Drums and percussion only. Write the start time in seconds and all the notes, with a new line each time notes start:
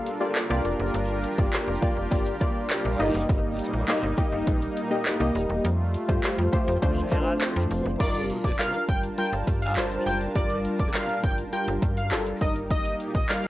0.06 closed hi-hat
0.35 snare, clap, closed hi-hat
0.65 closed hi-hat
0.94 closed hi-hat
1.24 closed hi-hat
1.38 kick
1.53 snare, clap, closed hi-hat
1.82 kick, closed hi-hat
2.12 kick, closed hi-hat
2.27 closed hi-hat
2.41 kick, closed hi-hat
2.70 snare, clap, closed hi-hat
3.00 closed hi-hat
3.29 kick, closed hi-hat
3.59 closed hi-hat
3.88 snare, clap, closed hi-hat
4.18 kick, closed hi-hat
4.47 kick, closed hi-hat
4.62 closed hi-hat
4.77 closed hi-hat
5.06 snare, clap, closed hi-hat
5.35 closed hi-hat
5.65 closed hi-hat
5.94 closed hi-hat
6.09 kick, closed hi-hat
6.24 snare, clap, closed hi-hat
6.53 kick, closed hi-hat
6.82 kick, closed hi-hat
7.12 kick, closed hi-hat
7.41 snare, clap, closed hi-hat
7.71 open hi-hat
8.00 kick, closed hi-hat, crash
8.15 closed hi-hat
8.30 closed hi-hat
8.44 kick, closed hi-hat
8.59 snare, clap, closed hi-hat
8.74 closed hi-hat
8.89 kick, closed hi-hat
9.03 closed hi-hat
9.18 closed hi-hat
9.33 closed hi-hat
9.47 kick, closed hi-hat
9.62 closed hi-hat
9.76 snare, clap, closed hi-hat
9.91 closed hi-hat
10.06 open hi-hat
10.21 closed hi-hat
10.35 kick, closed hi-hat
10.50 closed hi-hat
10.65 closed hi-hat
10.79 kick, closed hi-hat
10.94 snare, clap, closed hi-hat
11.09 closed hi-hat
11.23 kick, closed hi-hat
11.38 closed hi-hat
11.53 closed hi-hat
11.68 closed hi-hat
11.82 kick, closed hi-hat
11.97 closed hi-hat
12.12 snare, clap, closed hi-hat
12.26 closed hi-hat
12.41 kick, open hi-hat
12.56 closed hi-hat
12.70 kick, closed hi-hat
12.85 closed hi-hat
13.00 closed hi-hat
13.15 kick, closed hi-hat
13.29 snare, clap, closed hi-hat
13.44 closed hi-hat